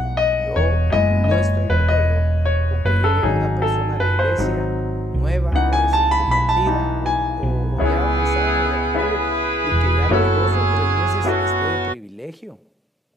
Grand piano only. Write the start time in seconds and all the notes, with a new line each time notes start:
Already playing: E3 B3 D#4 F#5
0.17 D#5
0.56 C#5
0.92 G#3 B3 E4 D#5
1.24 D#5
1.31 C#5
1.70 B4
1.89 D#5
2.45 C#5
2.86 B4
3.04 A4
3.22 F#3 C#4 D#4 G#4
3.62 A4
4.00 B4
4.19 C5
4.38 F#3 C4 D#4
5.54 E3 B3 D#4 F#5
5.73 G#5
5.93 A5
6.11 B5
6.31 B5
6.49 A5
6.66 E3 B3 D#4
7.06 G#5
7.78 C#3 B3 C#4 E4 G#4 C#5
8.94 B3 C#4 E4 G#4 E5
10.09 A#3 C#4 E4 F#4 C#5
10.15 B3
11.24 B3 C#4 E4 F#4 A4